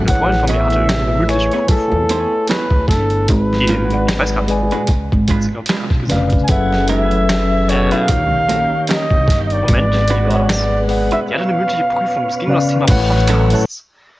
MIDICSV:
0, 0, Header, 1, 9, 480
1, 0, Start_track
1, 0, Tempo, 800000
1, 49, Time_signature, 4, 2, 24, 8
1, 8194, End_track
2, 0, Start_track
2, 0, Title_t, "Flugelhorn"
2, 0, Program_c, 0, 56
2, 49, Note_on_c, 0, 78, 100
2, 272, Note_off_c, 0, 78, 0
2, 290, Note_on_c, 0, 76, 95
2, 777, Note_on_c, 0, 73, 84
2, 786, Note_off_c, 0, 76, 0
2, 1013, Note_on_c, 0, 69, 77
2, 1022, Note_off_c, 0, 73, 0
2, 1491, Note_off_c, 0, 69, 0
2, 1496, Note_on_c, 0, 71, 82
2, 1716, Note_off_c, 0, 71, 0
2, 1733, Note_on_c, 0, 69, 82
2, 1954, Note_off_c, 0, 69, 0
2, 1978, Note_on_c, 0, 71, 80
2, 2909, Note_off_c, 0, 71, 0
2, 3860, Note_on_c, 0, 80, 75
2, 3897, Note_on_c, 0, 78, 104
2, 3906, Note_off_c, 0, 80, 0
2, 4133, Note_off_c, 0, 78, 0
2, 4137, Note_on_c, 0, 76, 89
2, 4616, Note_on_c, 0, 73, 86
2, 4625, Note_off_c, 0, 76, 0
2, 4749, Note_off_c, 0, 73, 0
2, 4753, Note_on_c, 0, 77, 111
2, 5308, Note_off_c, 0, 77, 0
2, 5338, Note_on_c, 0, 75, 94
2, 5641, Note_off_c, 0, 75, 0
2, 5677, Note_on_c, 0, 75, 66
2, 5715, Note_on_c, 0, 74, 95
2, 5724, Note_off_c, 0, 75, 0
2, 6191, Note_off_c, 0, 74, 0
2, 6197, Note_on_c, 0, 73, 78
2, 6297, Note_on_c, 0, 74, 92
2, 6306, Note_off_c, 0, 73, 0
2, 6497, Note_off_c, 0, 74, 0
2, 6677, Note_on_c, 0, 76, 93
2, 6720, Note_off_c, 0, 76, 0
2, 6784, Note_on_c, 0, 77, 82
2, 7472, Note_off_c, 0, 77, 0
2, 8194, End_track
3, 0, Start_track
3, 0, Title_t, "Tine electric piano"
3, 0, Program_c, 1, 4
3, 0, Control_c, 1, 64, 127
3, 0, Note_on_c, 1, 68, 86
3, 0, Note_on_c, 1, 76, 92
3, 41, Note_on_c, 1, 57, 79
3, 45, Note_on_c, 1, 64, 77
3, 51, Note_off_c, 1, 68, 0
3, 51, Note_on_c, 1, 68, 70
3, 56, Control_c, 1, 64, 0
3, 59, Note_on_c, 1, 71, 73
3, 62, Note_off_c, 1, 76, 0
3, 64, Note_on_c, 1, 73, 89
3, 151, Control_c, 1, 64, 127
3, 336, Note_off_c, 1, 57, 0
3, 339, Note_off_c, 1, 64, 0
3, 342, Note_off_c, 1, 68, 0
3, 345, Note_off_c, 1, 71, 0
3, 348, Note_off_c, 1, 73, 0
3, 420, Note_on_c, 1, 57, 69
3, 427, Note_on_c, 1, 64, 53
3, 433, Note_on_c, 1, 68, 55
3, 438, Note_on_c, 1, 71, 57
3, 445, Note_on_c, 1, 76, 71
3, 701, Note_off_c, 1, 57, 0
3, 705, Note_off_c, 1, 64, 0
3, 708, Note_off_c, 1, 68, 0
3, 710, Note_off_c, 1, 71, 0
3, 714, Note_off_c, 1, 76, 0
3, 759, Note_on_c, 1, 57, 65
3, 766, Note_on_c, 1, 64, 62
3, 772, Note_on_c, 1, 80, 60
3, 778, Note_on_c, 1, 71, 58
3, 784, Note_on_c, 1, 73, 74
3, 1529, Note_off_c, 1, 57, 0
3, 1533, Note_off_c, 1, 64, 0
3, 1536, Note_off_c, 1, 80, 0
3, 1539, Note_off_c, 1, 71, 0
3, 1542, Note_off_c, 1, 73, 0
3, 1977, Control_c, 1, 64, 0
3, 2098, Control_c, 1, 64, 127
3, 2341, Note_on_c, 1, 56, 66
3, 2349, Note_on_c, 1, 68, 60
3, 2354, Note_on_c, 1, 71, 59
3, 2360, Note_on_c, 1, 74, 59
3, 2365, Note_on_c, 1, 78, 68
3, 2622, Note_off_c, 1, 56, 0
3, 2626, Note_off_c, 1, 68, 0
3, 2628, Note_off_c, 1, 71, 0
3, 2632, Note_off_c, 1, 74, 0
3, 2634, Note_off_c, 1, 78, 0
3, 2683, Note_on_c, 1, 56, 81
3, 2690, Note_on_c, 1, 68, 78
3, 2696, Note_on_c, 1, 71, 68
3, 2702, Note_on_c, 1, 74, 71
3, 2706, Note_on_c, 1, 80, 81
3, 2926, Note_off_c, 1, 56, 0
3, 2929, Note_off_c, 1, 68, 0
3, 2932, Note_off_c, 1, 71, 0
3, 2935, Note_off_c, 1, 74, 0
3, 2937, Control_c, 1, 64, 0
3, 2938, Note_off_c, 1, 80, 0
3, 3051, Control_c, 1, 64, 127
3, 3643, Note_on_c, 1, 49, 80
3, 3650, Note_on_c, 1, 61, 74
3, 3656, Note_on_c, 1, 71, 74
3, 3661, Note_on_c, 1, 74, 69
3, 3669, Note_on_c, 1, 77, 89
3, 3843, Note_off_c, 1, 49, 0
3, 3847, Note_off_c, 1, 61, 0
3, 3850, Note_off_c, 1, 71, 0
3, 3853, Note_off_c, 1, 74, 0
3, 3856, Note_off_c, 1, 77, 0
3, 3886, Note_on_c, 1, 54, 89
3, 3892, Note_on_c, 1, 61, 73
3, 3896, Control_c, 1, 64, 0
3, 3896, Note_on_c, 1, 68, 81
3, 3902, Note_on_c, 1, 69, 73
3, 3904, Note_on_c, 1, 71, 75
3, 3910, Note_on_c, 1, 76, 93
3, 3991, Control_c, 1, 64, 127
3, 4179, Note_off_c, 1, 54, 0
3, 4182, Note_off_c, 1, 61, 0
3, 4184, Note_off_c, 1, 68, 0
3, 4187, Note_off_c, 1, 69, 0
3, 4188, Note_off_c, 1, 71, 0
3, 4191, Note_off_c, 1, 76, 0
3, 4268, Note_on_c, 1, 54, 67
3, 4269, Note_on_c, 1, 61, 63
3, 4275, Note_on_c, 1, 68, 60
3, 4282, Note_on_c, 1, 69, 55
3, 4287, Note_on_c, 1, 71, 58
3, 4290, Note_on_c, 1, 76, 67
3, 4545, Note_off_c, 1, 54, 0
3, 4546, Note_off_c, 1, 61, 0
3, 4549, Note_off_c, 1, 68, 0
3, 4553, Note_off_c, 1, 69, 0
3, 4555, Note_off_c, 1, 71, 0
3, 4557, Note_off_c, 1, 76, 0
3, 4604, Note_on_c, 1, 54, 64
3, 4612, Note_on_c, 1, 61, 63
3, 4615, Note_on_c, 1, 68, 64
3, 4619, Note_on_c, 1, 69, 58
3, 4626, Note_on_c, 1, 71, 61
3, 4631, Note_on_c, 1, 78, 82
3, 4844, Note_on_c, 1, 51, 73
3, 4846, Note_off_c, 1, 54, 0
3, 4848, Note_on_c, 1, 63, 68
3, 4850, Note_off_c, 1, 61, 0
3, 4852, Note_off_c, 1, 68, 0
3, 4854, Note_off_c, 1, 69, 0
3, 4855, Note_on_c, 1, 66, 52
3, 4856, Control_c, 1, 64, 0
3, 4857, Note_off_c, 1, 71, 0
3, 4860, Note_off_c, 1, 78, 0
3, 4862, Note_on_c, 1, 73, 66
3, 4866, Note_on_c, 1, 77, 79
3, 4895, Note_on_c, 1, 67, 64
3, 4897, Note_off_c, 1, 66, 0
3, 4975, Control_c, 1, 64, 127
3, 5622, Note_off_c, 1, 51, 0
3, 5624, Note_off_c, 1, 63, 0
3, 5631, Note_off_c, 1, 73, 0
3, 5633, Note_off_c, 1, 77, 0
3, 5647, Note_off_c, 1, 67, 0
3, 5817, Control_c, 1, 64, 0
3, 5909, Control_c, 1, 64, 127
3, 6180, Note_on_c, 1, 56, 73
3, 6187, Note_on_c, 1, 68, 67
3, 6191, Note_on_c, 1, 71, 59
3, 6201, Note_on_c, 1, 74, 63
3, 6206, Note_on_c, 1, 78, 78
3, 6462, Note_off_c, 1, 56, 0
3, 6465, Note_off_c, 1, 68, 0
3, 6467, Note_off_c, 1, 71, 0
3, 6472, Note_off_c, 1, 74, 0
3, 6474, Note_off_c, 1, 78, 0
3, 6521, Note_on_c, 1, 56, 64
3, 6529, Note_on_c, 1, 68, 69
3, 6532, Note_on_c, 1, 71, 56
3, 6541, Note_on_c, 1, 74, 57
3, 6544, Note_on_c, 1, 78, 74
3, 6765, Note_off_c, 1, 56, 0
3, 6769, Note_off_c, 1, 68, 0
3, 6771, Note_off_c, 1, 71, 0
3, 6775, Note_off_c, 1, 74, 0
3, 6776, Control_c, 1, 64, 0
3, 6777, Note_off_c, 1, 78, 0
3, 6865, Control_c, 1, 64, 127
3, 7481, Note_on_c, 1, 49, 84
3, 7488, Note_on_c, 1, 61, 78
3, 7495, Note_on_c, 1, 71, 81
3, 7500, Note_on_c, 1, 74, 78
3, 7506, Note_on_c, 1, 77, 99
3, 7682, Note_off_c, 1, 49, 0
3, 7686, Note_off_c, 1, 61, 0
3, 7690, Note_off_c, 1, 71, 0
3, 7692, Note_off_c, 1, 74, 0
3, 7695, Note_off_c, 1, 77, 0
3, 7724, Note_on_c, 1, 45, 108
3, 7732, Note_on_c, 1, 57, 103
3, 7736, Control_c, 1, 64, 0
3, 7736, Note_on_c, 1, 71, 110
3, 7743, Note_on_c, 1, 73, 105
3, 7748, Note_on_c, 1, 78, 127
3, 7858, Control_c, 1, 64, 127
3, 8018, Note_off_c, 1, 45, 0
3, 8022, Note_off_c, 1, 57, 0
3, 8024, Note_off_c, 1, 71, 0
3, 8028, Note_off_c, 1, 73, 0
3, 8030, Note_off_c, 1, 78, 0
3, 8102, Note_on_c, 1, 45, 77
3, 8108, Note_on_c, 1, 57, 71
3, 8115, Note_on_c, 1, 71, 68
3, 8122, Note_on_c, 1, 73, 72
3, 8127, Note_on_c, 1, 81, 78
3, 8194, Note_off_c, 1, 45, 0
3, 8194, Note_off_c, 1, 57, 0
3, 8194, Note_off_c, 1, 71, 0
3, 8194, Note_off_c, 1, 73, 0
3, 8194, Note_off_c, 1, 81, 0
3, 8194, End_track
4, 0, Start_track
4, 0, Title_t, "Hollow-body jazz guitar"
4, 0, Program_c, 2, 26
4, 294, Note_on_c, 2, 59, 69
4, 297, Note_on_c, 2, 64, 93
4, 301, Note_on_c, 2, 68, 80
4, 301, Note_on_c, 2, 73, 88
4, 515, Note_off_c, 2, 59, 0
4, 517, Note_off_c, 2, 64, 0
4, 518, Note_off_c, 2, 68, 0
4, 519, Note_off_c, 2, 73, 0
4, 918, Note_on_c, 2, 73, 50
4, 922, Note_on_c, 2, 68, 49
4, 923, Note_on_c, 2, 64, 54
4, 924, Note_on_c, 2, 59, 46
4, 968, Note_off_c, 2, 73, 0
4, 970, Note_off_c, 2, 68, 0
4, 971, Note_off_c, 2, 59, 0
4, 971, Note_off_c, 2, 64, 0
4, 1258, Note_on_c, 2, 59, 62
4, 1262, Note_on_c, 2, 64, 72
4, 1264, Note_on_c, 2, 68, 74
4, 1264, Note_on_c, 2, 73, 84
4, 1392, Note_off_c, 2, 59, 0
4, 1394, Note_off_c, 2, 64, 0
4, 1395, Note_off_c, 2, 68, 0
4, 1395, Note_off_c, 2, 73, 0
4, 1495, Note_on_c, 2, 59, 68
4, 1497, Note_on_c, 2, 64, 76
4, 1500, Note_on_c, 2, 68, 80
4, 1500, Note_on_c, 2, 73, 82
4, 1588, Note_off_c, 2, 59, 0
4, 1590, Note_off_c, 2, 64, 0
4, 1591, Note_off_c, 2, 68, 0
4, 1591, Note_off_c, 2, 73, 0
4, 2212, Note_on_c, 2, 55, 87
4, 2216, Note_on_c, 2, 61, 84
4, 2219, Note_on_c, 2, 65, 102
4, 2220, Note_on_c, 2, 70, 94
4, 2302, Note_off_c, 2, 55, 0
4, 2302, Note_on_c, 2, 56, 87
4, 2306, Note_off_c, 2, 61, 0
4, 2306, Note_on_c, 2, 62, 84
4, 2309, Note_off_c, 2, 65, 0
4, 2309, Note_on_c, 2, 66, 102
4, 2310, Note_off_c, 2, 70, 0
4, 2310, Note_on_c, 2, 71, 94
4, 2434, Note_off_c, 2, 56, 0
4, 2436, Note_off_c, 2, 62, 0
4, 2437, Note_off_c, 2, 66, 0
4, 2438, Note_off_c, 2, 71, 0
4, 2833, Note_on_c, 2, 66, 59
4, 2833, Note_on_c, 2, 71, 61
4, 2835, Note_on_c, 2, 62, 52
4, 2837, Note_on_c, 2, 56, 49
4, 2886, Note_off_c, 2, 66, 0
4, 2886, Note_off_c, 2, 71, 0
4, 2887, Note_off_c, 2, 62, 0
4, 2888, Note_off_c, 2, 56, 0
4, 3176, Note_on_c, 2, 56, 73
4, 3180, Note_on_c, 2, 62, 79
4, 3183, Note_on_c, 2, 65, 78
4, 3184, Note_on_c, 2, 71, 78
4, 3269, Note_off_c, 2, 56, 0
4, 3271, Note_off_c, 2, 62, 0
4, 3273, Note_off_c, 2, 65, 0
4, 3273, Note_off_c, 2, 71, 0
4, 3417, Note_on_c, 2, 56, 73
4, 3420, Note_on_c, 2, 65, 77
4, 3421, Note_on_c, 2, 62, 77
4, 3422, Note_on_c, 2, 71, 85
4, 3509, Note_off_c, 2, 56, 0
4, 3511, Note_off_c, 2, 62, 0
4, 3511, Note_off_c, 2, 65, 0
4, 3512, Note_off_c, 2, 71, 0
4, 4135, Note_on_c, 2, 56, 74
4, 4135, Note_on_c, 2, 63, 81
4, 4136, Note_on_c, 2, 70, 84
4, 4137, Note_on_c, 2, 67, 85
4, 4225, Note_off_c, 2, 56, 0
4, 4225, Note_off_c, 2, 63, 0
4, 4225, Note_on_c, 2, 57, 74
4, 4225, Note_on_c, 2, 64, 81
4, 4226, Note_off_c, 2, 70, 0
4, 4226, Note_on_c, 2, 71, 84
4, 4227, Note_off_c, 2, 67, 0
4, 4227, Note_on_c, 2, 68, 85
4, 4356, Note_off_c, 2, 57, 0
4, 4356, Note_off_c, 2, 64, 0
4, 4356, Note_off_c, 2, 68, 0
4, 4356, Note_off_c, 2, 71, 0
4, 4751, Note_on_c, 2, 71, 65
4, 4754, Note_on_c, 2, 68, 61
4, 4758, Note_on_c, 2, 57, 57
4, 4758, Note_on_c, 2, 64, 62
4, 4805, Note_off_c, 2, 71, 0
4, 4806, Note_off_c, 2, 68, 0
4, 4808, Note_off_c, 2, 57, 0
4, 4808, Note_off_c, 2, 64, 0
4, 5092, Note_on_c, 2, 58, 84
4, 5093, Note_on_c, 2, 61, 71
4, 5097, Note_on_c, 2, 67, 82
4, 5100, Note_on_c, 2, 70, 87
4, 5228, Note_off_c, 2, 58, 0
4, 5229, Note_off_c, 2, 61, 0
4, 5231, Note_off_c, 2, 67, 0
4, 5233, Note_off_c, 2, 70, 0
4, 5332, Note_on_c, 2, 58, 84
4, 5334, Note_on_c, 2, 61, 81
4, 5337, Note_on_c, 2, 67, 85
4, 5341, Note_on_c, 2, 70, 90
4, 5427, Note_off_c, 2, 58, 0
4, 5428, Note_off_c, 2, 61, 0
4, 5429, Note_off_c, 2, 67, 0
4, 5431, Note_off_c, 2, 70, 0
4, 6059, Note_on_c, 2, 56, 73
4, 6061, Note_on_c, 2, 62, 97
4, 6063, Note_on_c, 2, 66, 99
4, 6064, Note_on_c, 2, 71, 97
4, 6278, Note_off_c, 2, 56, 0
4, 6279, Note_off_c, 2, 62, 0
4, 6280, Note_off_c, 2, 66, 0
4, 6280, Note_off_c, 2, 71, 0
4, 6672, Note_on_c, 2, 71, 69
4, 6673, Note_on_c, 2, 66, 68
4, 6675, Note_on_c, 2, 56, 52
4, 6676, Note_on_c, 2, 62, 55
4, 6725, Note_off_c, 2, 71, 0
4, 6726, Note_off_c, 2, 66, 0
4, 6727, Note_off_c, 2, 56, 0
4, 6727, Note_off_c, 2, 62, 0
4, 7974, Note_on_c, 2, 54, 93
4, 7977, Note_on_c, 2, 61, 90
4, 7977, Note_on_c, 2, 64, 100
4, 7981, Note_on_c, 2, 69, 114
4, 8194, Note_off_c, 2, 54, 0
4, 8194, Note_off_c, 2, 61, 0
4, 8194, Note_off_c, 2, 64, 0
4, 8194, Note_off_c, 2, 69, 0
4, 8194, End_track
5, 0, Start_track
5, 0, Title_t, "Tonewheel organ"
5, 0, Program_c, 3, 16
5, 3890, Note_on_c, 3, 52, 61
5, 3890, Note_on_c, 3, 59, 62
5, 3890, Note_on_c, 3, 80, 62
5, 3891, Note_on_c, 3, 57, 61
5, 4840, Note_off_c, 3, 52, 0
5, 4840, Note_off_c, 3, 57, 0
5, 4840, Note_off_c, 3, 59, 0
5, 4840, Note_off_c, 3, 80, 0
5, 4854, Note_on_c, 3, 51, 64
5, 4854, Note_on_c, 3, 67, 63
5, 4855, Note_on_c, 3, 58, 62
5, 4855, Note_on_c, 3, 61, 54
5, 5802, Note_off_c, 3, 51, 0
5, 5802, Note_off_c, 3, 58, 0
5, 5802, Note_off_c, 3, 61, 0
5, 5802, Note_off_c, 3, 67, 0
5, 5812, Note_on_c, 3, 56, 58
5, 5813, Note_on_c, 3, 59, 54
5, 5813, Note_on_c, 3, 66, 70
5, 5816, Note_on_c, 3, 47, 57
5, 6761, Note_off_c, 3, 56, 0
5, 6761, Note_off_c, 3, 66, 0
5, 6767, Note_on_c, 3, 61, 55
5, 6771, Note_on_c, 3, 65, 61
5, 7712, Note_off_c, 3, 59, 0
5, 7713, Note_off_c, 3, 47, 0
5, 7718, Note_off_c, 3, 61, 0
5, 7720, Note_off_c, 3, 65, 0
5, 7726, Note_on_c, 3, 61, 62
5, 7727, Note_on_c, 3, 66, 71
5, 7729, Note_on_c, 3, 52, 70
5, 7730, Note_on_c, 3, 57, 56
5, 8194, Note_off_c, 3, 52, 0
5, 8194, Note_off_c, 3, 57, 0
5, 8194, Note_off_c, 3, 61, 0
5, 8194, Note_off_c, 3, 66, 0
5, 8194, End_track
6, 0, Start_track
6, 0, Title_t, "Upright bass"
6, 0, Program_c, 4, 32
6, 54, Note_on_c, 4, 33, 100
6, 886, Note_off_c, 4, 33, 0
6, 1149, Note_on_c, 4, 40, 78
6, 1339, Note_off_c, 4, 40, 0
6, 1626, Note_on_c, 4, 38, 74
6, 1731, Note_on_c, 4, 31, 89
6, 1740, Note_off_c, 4, 38, 0
6, 1975, Note_off_c, 4, 31, 0
6, 1975, Note_on_c, 4, 32, 103
6, 2806, Note_off_c, 4, 32, 0
6, 2934, Note_on_c, 4, 37, 76
6, 3042, Note_off_c, 4, 37, 0
6, 3078, Note_on_c, 4, 32, 87
6, 3264, Note_off_c, 4, 32, 0
6, 3546, Note_on_c, 4, 35, 85
6, 3627, Note_off_c, 4, 35, 0
6, 3657, Note_on_c, 4, 29, 79
6, 3844, Note_off_c, 4, 29, 0
6, 3897, Note_on_c, 4, 30, 101
6, 4727, Note_off_c, 4, 30, 0
6, 4858, Note_on_c, 4, 39, 94
6, 4996, Note_off_c, 4, 39, 0
6, 4996, Note_on_c, 4, 34, 90
6, 5183, Note_off_c, 4, 34, 0
6, 5466, Note_on_c, 4, 36, 85
6, 5547, Note_off_c, 4, 36, 0
6, 5571, Note_on_c, 4, 31, 83
6, 5761, Note_off_c, 4, 31, 0
6, 5815, Note_on_c, 4, 32, 97
6, 6646, Note_off_c, 4, 32, 0
6, 7733, Note_on_c, 4, 33, 113
6, 8112, Note_off_c, 4, 33, 0
6, 8194, End_track
7, 0, Start_track
7, 0, Title_t, "Muted hollow-body jazz guitar strokes"
7, 1022, Note_on_c, 9, 29, 44
7, 1082, Note_off_c, 9, 29, 0
7, 2935, Note_on_c, 9, 29, 46
7, 2995, Note_off_c, 9, 29, 0
7, 8194, End_track
8, 0, Start_track
8, 0, Title_t, "Muted upright bass strokes"
8, 1014, Note_on_c, 9, 29, 46
8, 1074, Note_off_c, 9, 29, 0
8, 8194, End_track
9, 0, Start_track
9, 0, Title_t, "Drums"
9, 46, Note_on_c, 9, 42, 75
9, 49, Note_on_c, 9, 36, 95
9, 106, Note_off_c, 9, 42, 0
9, 109, Note_off_c, 9, 36, 0
9, 194, Note_on_c, 9, 38, 25
9, 254, Note_off_c, 9, 38, 0
9, 285, Note_on_c, 9, 42, 71
9, 345, Note_off_c, 9, 42, 0
9, 422, Note_on_c, 9, 42, 34
9, 482, Note_off_c, 9, 42, 0
9, 534, Note_on_c, 9, 38, 107
9, 536, Note_on_c, 9, 42, 75
9, 538, Note_on_c, 9, 26, 76
9, 594, Note_off_c, 9, 38, 0
9, 596, Note_off_c, 9, 42, 0
9, 598, Note_off_c, 9, 26, 0
9, 773, Note_on_c, 9, 42, 47
9, 833, Note_off_c, 9, 42, 0
9, 909, Note_on_c, 9, 42, 30
9, 969, Note_off_c, 9, 42, 0
9, 1010, Note_on_c, 9, 42, 84
9, 1011, Note_on_c, 9, 36, 83
9, 1070, Note_off_c, 9, 42, 0
9, 1071, Note_off_c, 9, 36, 0
9, 1256, Note_on_c, 9, 42, 76
9, 1316, Note_off_c, 9, 42, 0
9, 1485, Note_on_c, 9, 42, 60
9, 1505, Note_on_c, 9, 38, 79
9, 1509, Note_on_c, 9, 26, 61
9, 1545, Note_off_c, 9, 42, 0
9, 1565, Note_off_c, 9, 38, 0
9, 1569, Note_off_c, 9, 26, 0
9, 1623, Note_on_c, 9, 36, 82
9, 1683, Note_off_c, 9, 36, 0
9, 1728, Note_on_c, 9, 36, 100
9, 1744, Note_on_c, 9, 38, 35
9, 1744, Note_on_c, 9, 42, 66
9, 1788, Note_off_c, 9, 36, 0
9, 1804, Note_off_c, 9, 38, 0
9, 1804, Note_off_c, 9, 42, 0
9, 1860, Note_on_c, 9, 42, 31
9, 1920, Note_off_c, 9, 42, 0
9, 1969, Note_on_c, 9, 42, 87
9, 1972, Note_on_c, 9, 36, 102
9, 2029, Note_off_c, 9, 42, 0
9, 2032, Note_off_c, 9, 36, 0
9, 2116, Note_on_c, 9, 38, 29
9, 2176, Note_off_c, 9, 38, 0
9, 2205, Note_on_c, 9, 42, 69
9, 2265, Note_off_c, 9, 42, 0
9, 2343, Note_on_c, 9, 42, 32
9, 2403, Note_off_c, 9, 42, 0
9, 2451, Note_on_c, 9, 38, 107
9, 2453, Note_on_c, 9, 42, 73
9, 2455, Note_on_c, 9, 26, 81
9, 2511, Note_off_c, 9, 38, 0
9, 2513, Note_off_c, 9, 42, 0
9, 2515, Note_off_c, 9, 26, 0
9, 2689, Note_on_c, 9, 42, 48
9, 2749, Note_off_c, 9, 42, 0
9, 2826, Note_on_c, 9, 42, 27
9, 2886, Note_off_c, 9, 42, 0
9, 2923, Note_on_c, 9, 42, 87
9, 2930, Note_on_c, 9, 36, 78
9, 2983, Note_off_c, 9, 42, 0
9, 2990, Note_off_c, 9, 36, 0
9, 3073, Note_on_c, 9, 36, 71
9, 3133, Note_off_c, 9, 36, 0
9, 3166, Note_on_c, 9, 42, 70
9, 3170, Note_on_c, 9, 36, 86
9, 3226, Note_off_c, 9, 42, 0
9, 3229, Note_off_c, 9, 36, 0
9, 3395, Note_on_c, 9, 42, 68
9, 3415, Note_on_c, 9, 38, 78
9, 3419, Note_on_c, 9, 26, 69
9, 3455, Note_off_c, 9, 42, 0
9, 3475, Note_off_c, 9, 38, 0
9, 3479, Note_off_c, 9, 26, 0
9, 3541, Note_on_c, 9, 36, 74
9, 3601, Note_off_c, 9, 36, 0
9, 3657, Note_on_c, 9, 38, 38
9, 3658, Note_on_c, 9, 42, 67
9, 3717, Note_off_c, 9, 38, 0
9, 3718, Note_off_c, 9, 42, 0
9, 3779, Note_on_c, 9, 42, 31
9, 3796, Note_on_c, 9, 36, 72
9, 3839, Note_off_c, 9, 42, 0
9, 3856, Note_off_c, 9, 36, 0
9, 3887, Note_on_c, 9, 42, 87
9, 3892, Note_on_c, 9, 36, 111
9, 3947, Note_off_c, 9, 42, 0
9, 3952, Note_off_c, 9, 36, 0
9, 4035, Note_on_c, 9, 38, 30
9, 4095, Note_off_c, 9, 38, 0
9, 4126, Note_on_c, 9, 42, 69
9, 4186, Note_off_c, 9, 42, 0
9, 4267, Note_on_c, 9, 42, 33
9, 4327, Note_off_c, 9, 42, 0
9, 4375, Note_on_c, 9, 38, 105
9, 4377, Note_on_c, 9, 42, 86
9, 4379, Note_on_c, 9, 26, 84
9, 4435, Note_off_c, 9, 38, 0
9, 4437, Note_off_c, 9, 42, 0
9, 4439, Note_off_c, 9, 26, 0
9, 4615, Note_on_c, 9, 42, 53
9, 4675, Note_off_c, 9, 42, 0
9, 4747, Note_on_c, 9, 42, 30
9, 4807, Note_off_c, 9, 42, 0
9, 4849, Note_on_c, 9, 42, 103
9, 4853, Note_on_c, 9, 36, 87
9, 4909, Note_off_c, 9, 42, 0
9, 4913, Note_off_c, 9, 36, 0
9, 5096, Note_on_c, 9, 42, 86
9, 5156, Note_off_c, 9, 42, 0
9, 5324, Note_on_c, 9, 42, 63
9, 5344, Note_on_c, 9, 38, 80
9, 5348, Note_on_c, 9, 26, 67
9, 5384, Note_off_c, 9, 42, 0
9, 5404, Note_off_c, 9, 38, 0
9, 5408, Note_off_c, 9, 26, 0
9, 5463, Note_on_c, 9, 36, 86
9, 5523, Note_off_c, 9, 36, 0
9, 5566, Note_on_c, 9, 36, 105
9, 5580, Note_on_c, 9, 38, 38
9, 5581, Note_on_c, 9, 42, 68
9, 5626, Note_off_c, 9, 36, 0
9, 5640, Note_off_c, 9, 38, 0
9, 5641, Note_off_c, 9, 42, 0
9, 5701, Note_on_c, 9, 42, 34
9, 5761, Note_off_c, 9, 42, 0
9, 5809, Note_on_c, 9, 42, 85
9, 5811, Note_on_c, 9, 36, 111
9, 5869, Note_off_c, 9, 42, 0
9, 5871, Note_off_c, 9, 36, 0
9, 5958, Note_on_c, 9, 38, 30
9, 6018, Note_off_c, 9, 38, 0
9, 6046, Note_on_c, 9, 42, 66
9, 6106, Note_off_c, 9, 42, 0
9, 6183, Note_on_c, 9, 42, 31
9, 6243, Note_off_c, 9, 42, 0
9, 6295, Note_on_c, 9, 38, 99
9, 6297, Note_on_c, 9, 42, 80
9, 6299, Note_on_c, 9, 26, 77
9, 6355, Note_off_c, 9, 38, 0
9, 6357, Note_off_c, 9, 42, 0
9, 6359, Note_off_c, 9, 26, 0
9, 6534, Note_on_c, 9, 46, 34
9, 6594, Note_off_c, 9, 46, 0
9, 6666, Note_on_c, 9, 42, 27
9, 6726, Note_off_c, 9, 42, 0
9, 7725, Note_on_c, 9, 49, 104
9, 7726, Note_on_c, 9, 42, 91
9, 7729, Note_on_c, 9, 36, 114
9, 7785, Note_off_c, 9, 49, 0
9, 7786, Note_off_c, 9, 42, 0
9, 7789, Note_off_c, 9, 36, 0
9, 7873, Note_on_c, 9, 38, 29
9, 7933, Note_off_c, 9, 38, 0
9, 7965, Note_on_c, 9, 42, 78
9, 8025, Note_off_c, 9, 42, 0
9, 8101, Note_on_c, 9, 42, 38
9, 8161, Note_off_c, 9, 42, 0
9, 8194, End_track
0, 0, End_of_file